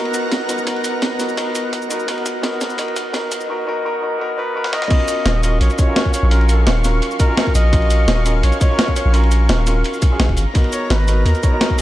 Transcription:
Already playing: B3 D#4 F#4 A#4 F#5 A#5
0.05 ride
0.14 closed hi-hat, ride, cabasa
0.32 kick, snare, closed hi-hat, ride
0.48 B3 D#4 F#4 A#4, closed hi-hat, ride, cabasa
0.58 D#1, cabasa
0.65 B3 D#4 F#4 A#4, kick, closed hi-hat, ride
0.76 ride
0.84 closed hi-hat, ride, cabasa
1.02 G#1, kick, snare, closed hi-hat, ride
1.18 B3 D#4 F#4 A#4, snare, closed hi-hat, ride, cabasa
1.29 cabasa
1.36 B3 D#4 F#4 A#4, kick, closed hi-hat, ride
1.55 closed hi-hat, ride, cabasa
1.73 kick, closed hi-hat
1.82 cabasa
1.89 D#1 B3 D#4 F#4 A#4, closed hi-hat, ride, cabasa
2.00 cabasa
2.06 B3 D#4 F#4 A#4, kick, closed hi-hat, ride
2.18 ride
2.26 kick, closed hi-hat, ride, cabasa
2.42 G#1 B3 D#4 F#4 A#4, kick, snare, closed hi-hat, ride
2.61 kick, snare, closed hi-hat, ride, cabasa
2.70 cabasa
2.77 D#2 B3 D#4 F#4 A#4, kick, closed hi-hat, ride
2.88 ride
2.96 kick, closed hi-hat, ride, cabasa
3.12 B3 D#4 F#4 A#4, kick, snare, closed hi-hat, ride
3.32 kick, closed hi-hat, ride, cabasa
3.41 D#1, cabasa
3.48 B3 D#4 F#4 A#4
3.65 B3 D#4 F#4 A#4
3.83 B3 D#4 F#4 A#4
4.01 B3 D#4 F#4 A#4
4.18 B3 D#4 F#4 A#4
4.36 B3 D#4 F#4 A#4 B4
4.54 B3 D#4 F#4 A#4
4.64 snare
4.71 B3 D#4 F#4 A#4 D#5, snare
4.82 snare
4.89 C#4 F4 F#4 A#4 F5 C#6, kick, closed hi-hat, crash, ride
5.00 ride
5.08 closed hi-hat, ride, cabasa
5.25 D#1, snare, closed hi-hat, ride
5.42 C#4 F4 F#4 A#4 D#5, closed hi-hat, ride, cabasa
5.61 A#1 C#5, closed hi-hat, ride
5.70 D#5, ride, cabasa
5.78 C#4 F4 F#4 C#5 D#5, kick, closed hi-hat, cabasa
5.86 C#4 F4 F#4 A#4
5.96 snare, closed hi-hat, ride
6.05 kick
6.14 C#5, closed hi-hat, ride, cabasa
6.23 A#1
6.30 C#4 F4 F#4 A#4, closed hi-hat, ride
6.41 ride
6.49 closed hi-hat, ride, cabasa
6.67 D#1, snare, closed hi-hat, ride
6.84 C#4 F4 F#4 A#4, snare, closed hi-hat, ride, cabasa
7.02 closed hi-hat, ride
7.11 cabasa
7.19 C#4 F4 F#4 A#4 D#5, kick, closed hi-hat, ride, cabasa
7.27 C#4 F4 F#4 A#4
7.37 snare, closed hi-hat, ride
7.47 kick
7.55 A#1 D#5, closed hi-hat, ride, cabasa
7.71 C#4 F4 F#4 A#4, kick, closed hi-hat, ride
7.82 ride
7.90 closed hi-hat, ride, cabasa
8.08 D#1, snare, closed hi-hat, ride
8.25 C#4 F4 F#4 A#4 D#5, closed hi-hat, ride, cabasa
8.43 A#1 C#5, closed hi-hat, ride
8.52 ride, cabasa
8.60 C#4 F4 F#4 C#5 D#5, kick, closed hi-hat, ride, cabasa
8.69 C#4 F4 F#4 A#4
8.79 snare, closed hi-hat, ride
8.88 kick
8.96 C#5, closed hi-hat, ride, cabasa
9.06 A#1
9.12 C#4 F4 F#4 A#4, closed hi-hat, ride
9.23 ride
9.31 closed hi-hat, ride, cabasa
9.49 D#1, snare, closed hi-hat, ride
9.66 C#4 F4 F#4 A#4, snare, closed hi-hat, ride, cabasa
9.84 closed hi-hat, ride
9.94 cabasa
10.02 kick, closed hi-hat, ride, cabasa
10.11 C#4 F4 F#4 G#4
10.20 A#1, snare, closed hi-hat, ride
10.29 D#1, kick
10.37 G#1 A#5, closed hi-hat, ride, cabasa
10.54 B3 D#4 F#4 A#4, kick, closed hi-hat, ride
10.64 ride
10.73 C#5, closed hi-hat, ride, cabasa
10.90 G#1 B4, snare, closed hi-hat, ride
11.07 B3 D#4 F#4 A#4, closed hi-hat, ride, cabasa
11.26 D#2 A#4, closed hi-hat, ride
11.35 ride, cabasa
11.43 B3 D#4 F#4 C#5, kick, closed hi-hat, cabasa
11.51 B3 D#4 F#4 A#4
11.61 snare, closed hi-hat, ride
11.70 kick

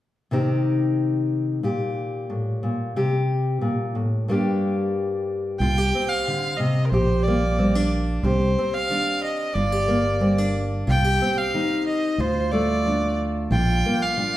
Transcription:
0.31 C3 D#3 C4 D#4 G4
1.63 A#2 G4
2.30 A2
2.63 A#2
2.96 C3 G4
3.61 A#2
3.95 A2
4.28 G2 G3 A#3 D4 G4
5.60 C2 C3 F4 G5
5.78 G4
5.95 C4
6.09 F5
6.27 D3
6.57 C3 D#5
6.85 A#4
6.90 A#1 A#2 G4 C5
7.23 D5
7.27 A#3
7.58 G3 C4
7.75 D4
8.23 C2 C3 G4 C5
8.58 C4
8.74 F5
8.90 D#3 D4
9.24 D#5
9.54 G1 G2 F4 D5
9.72 G4
9.88 A#3
10.20 G3 C4
10.38 D4
10.87 C2 C3 F4 G5
11.04 G4
11.22 C4
11.38 F5
11.54 D#3 D#4
11.87 D#5
12.18 D2 D3 F4 C5
12.52 A3 D5
12.86 F3 D4
13.50 A#1 A#2 F4 G5
13.86 A#3
14.02 F5
14.17 F3 D4

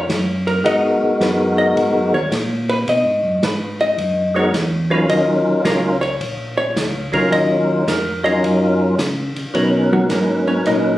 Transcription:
Already playing: C#5
0.09 F#2, kick, snare, hi-hat pedal, ride
0.47 A#4, ride
0.64 G#2 G#3 B3 D#4 F#4 A#4 D#5, kick, ride
1.01 G#2
1.20 F#2 B4, kick, snare, hi-hat pedal, ride
1.58 D#5
1.76 G#2, kick, ride
1.93 F#2
2.12 D#2 C#5
2.31 A#2, kick, snare, hi-hat pedal, ride
2.69 B4, ride
2.87 B2 D#5, kick, ride
3.04 G#2
3.23 F#2
3.42 G#2 B4, kick, snare, hi-hat pedal, ride
3.80 D#5, ride
3.98 F#2, kick, ride
4.35 G#3 B3 D#4 F#4 A#4 C#5
4.53 E2, kick, snare, hi-hat pedal, ride
4.90 F#3 C#4 D#4 F4 A#4 B4
5.09 D#2 D#5, kick, ride
5.46 D#2
5.64 C#2 F#3 C#4 D#4 F4 A#4, kick, snare, hi-hat pedal, ride
6.01 C#5, ride
6.20 A#1, kick, ride
6.57 C#5
6.76 C#2, kick, snare, hi-hat pedal, ride
7.12 F#3 C#4 D#4 F4 A#4, kick, ride
7.32 D#2 D#5, kick, ride
7.87 F2 A#4, kick, snare, hi-hat pedal, ride
8.24 F#3 C#4 D#4 F4 A#4 D#5, ride
8.43 F#2, kick, ride
8.98 C#3, kick, snare, hi-hat pedal, ride
9.36 C#3, ride
9.54 B2 F#3 C#4 D#4 A#4 B4, kick, ride
9.93 F#3 F#4
10.10 G#2 A#3 A#4, kick, snare, hi-hat pedal, ride
10.47 C#4 C#5
10.65 A#2 D#4 D#5, kick, ride

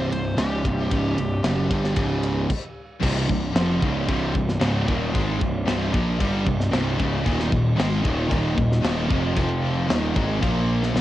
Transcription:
Already playing: C1 G2 C3
0.10 C1 C2 G2 C5, ride
0.37 C#1 C#2 G#2 C#3 G4, snare, ride
0.62 C1 C2 G2 C3, kick, snare, ride
0.89 C#1 C#2 G#2 C#3, kick, ride
1.16 C1 C2 G2, ride
1.43 F#1 F#2 C#3 F#3, snare, ride
1.68 G1 G2 D3 G3, kick, ride
1.84 snare
1.93 C#2 G#2 C#3, kick, ride
1.97 C#1
2.23 ride
2.50 kick, crash
3.00 C1 C2 G2 C3, kick, crash
3.27 C1 C2 G2, kick
3.52 F1 F2 C3 F3, snare, crash
3.77 C#2 G#2 C#3
3.82 C#1 C#2 C#3, kick
4.05 C1 C2 G2 C3, kick, crash
4.09 G2
4.33 C1 C2 G2, kick
4.49 snare
4.59 C#1 C#2 G#2 C#3, snare, crash
4.85 D#1 D#2 A#2 D#3, kick
5.12 G#1 G#2 D#3 G#3, kick, crash
5.40 C1 C2 G2, kick
5.65 C1 C2 G2 C3, snare, crash
5.92 A#1 A#2 F3 A#3, kick
6.19 G1 G2 D3 G3, kick, crash
6.46 C1 C2 G2, kick
6.60 snare
6.73 C1 C2 G2 C3, snare, crash
6.99 C#1 C#2 G#2 C#3, kick
7.25 D#1 D#2 A#2 D#3 A#3 F4 D#5, kick, crash
7.40 snare
7.51 D#1 D#2 A#2, kick
7.76 G#1 G#2 D#3 G#3, snare, crash
8.02 D#1 D#2 A#2 D#3, kick
8.27 D#1 D#2 A#2 D#3, kick
8.32 crash
8.55 D#1 D#2 A#2, kick
8.72 snare
8.80 D#1 D#2 A#2 D#3
8.85 snare, crash
9.08 F1 F2 C3 F3, kick
9.33 F1 F2 C3 F3 C4, kick
9.37 F3 G4 F5, crash
9.87 D#1 D#2 A#2 D#3 D#5, snare, crash
9.91 A#3 F4
10.12 G#1 G#2 D#3 G#3, kick
10.38 A#2 F3 A#3 A#4
10.43 A#1 A#3, kick, crash
10.83 snare
10.93 A#1 A#2 D#3 F3 A#3 D#5, snare

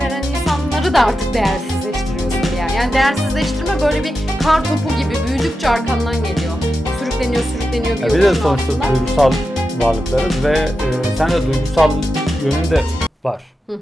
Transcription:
Already playing: D#3 G3 C4 D#4 C5
0.10 closed hi-hat
0.22 C2, closed hi-hat
0.34 F4, closed hi-hat
0.46 D#2, snare, closed hi-hat
0.59 closed hi-hat
0.71 D#2 G4, closed hi-hat
0.84 closed hi-hat
0.96 F1 F3 G#3 C4 F4 G#4 C5, closed hi-hat
1.08 closed hi-hat
1.20 F1 C5, closed hi-hat
1.33 F1, closed hi-hat
1.45 F1 G#4, snare, closed hi-hat
1.57 closed hi-hat
1.69 F2 G#4, closed hi-hat
1.81 closed hi-hat
1.94 F1 G4, closed hi-hat
2.06 closed hi-hat
2.19 F1, closed hi-hat
2.31 G4, closed hi-hat
2.43 F1, snare, closed hi-hat
2.56 closed hi-hat
2.68 F1 G#4, closed hi-hat
2.80 closed hi-hat
2.92 G#1 D#3 G#3 C4 D#4 C5, closed hi-hat
3.05 closed hi-hat
3.17 G#2 D#5, closed hi-hat
3.30 G#1, closed hi-hat
3.42 G#1 C5, snare, closed hi-hat
3.54 closed hi-hat
3.66 G#1 C5, closed hi-hat
3.79 closed hi-hat
3.91 G#1 A#4, closed hi-hat
4.03 closed hi-hat
4.15 G#1, closed hi-hat
4.28 G4, closed hi-hat
4.40 D#1, snare, closed hi-hat
4.53 closed hi-hat
4.65 G#2 F4, closed hi-hat
4.77 closed hi-hat
4.89 D#2 G3 A#3 D#4 A#4, closed hi-hat
5.02 closed hi-hat
5.14 D#2 C#5, closed hi-hat
5.26 D#2, closed hi-hat
5.38 D#2 A#4, snare, closed hi-hat
5.51 closed hi-hat
5.63 D#1 A#4, closed hi-hat
5.76 closed hi-hat
5.88 D#2 G4, closed hi-hat
6.00 closed hi-hat
6.12 D#2, closed hi-hat
6.25 G4, closed hi-hat
6.37 D#2, snare, closed hi-hat
6.50 closed hi-hat
6.61 D#2 A#4, closed hi-hat
6.74 closed hi-hat
6.86 C2 G3 C4 D#4 G4 C5, closed hi-hat
6.98 closed hi-hat
7.11 G1 A#4, closed hi-hat
7.23 C2, closed hi-hat
7.35 C2 G4, snare, closed hi-hat
7.48 closed hi-hat
7.60 C2 G4, closed hi-hat
7.72 closed hi-hat
7.84 C2 F4, closed hi-hat
7.97 closed hi-hat
8.09 C2, closed hi-hat
8.21 F4, closed hi-hat
8.33 D#2, snare, closed hi-hat
8.46 closed hi-hat
8.58 D#2 G4, closed hi-hat
8.70 closed hi-hat
8.83 F1 F3 G#3 C4 F4 G#4 C5, closed hi-hat
8.95 closed hi-hat
9.07 F1 C5, closed hi-hat
9.19 F1, closed hi-hat
9.32 F1 G#4, snare, closed hi-hat
9.45 closed hi-hat
9.56 F2 G#4, closed hi-hat
9.69 closed hi-hat
9.81 F1 G4, closed hi-hat
9.93 closed hi-hat
10.06 F1, closed hi-hat
10.18 G4, closed hi-hat
10.30 F1, snare, closed hi-hat
10.42 closed hi-hat
10.55 F1 G#4, closed hi-hat
10.67 closed hi-hat
10.79 G#1 D#3 G#3 C4 D#4 C5, closed hi-hat
10.92 closed hi-hat
11.04 G#2 D#5, closed hi-hat
11.16 G#1, closed hi-hat
11.29 G#1 C5, snare, closed hi-hat
11.41 closed hi-hat
11.53 G#1 C5, closed hi-hat
11.66 closed hi-hat
11.77 G#1 G#4, closed hi-hat
11.90 closed hi-hat
12.02 G#1, closed hi-hat
12.14 G4, snare, closed hi-hat
12.27 D#2, snare, closed hi-hat
12.40 closed hi-hat
12.51 D#2 F4, closed hi-hat
12.64 closed hi-hat
12.76 D#2 D#3 G3 A#3 A#5, kick, closed hi-hat, crash, cabasa
12.88 closed hi-hat, cabasa
13.01 D#2 G3 A#3 D#4 A#4 C#6, closed hi-hat

